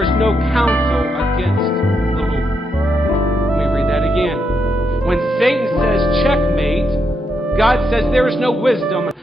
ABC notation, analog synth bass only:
X:1
M:4/4
L:1/16
Q:"Swing 16ths" 1/4=79
K:Gmix
V:1 name="Analog synth bass" clef=bass
C,,4- C,, z G,,, G,, z G,, A,,, G,,, F,,, z D,,2 | G,,,6 F,,, F,,,4 z3 E,,,2- | E,,,6 E,,, E,,,4 z4 z |]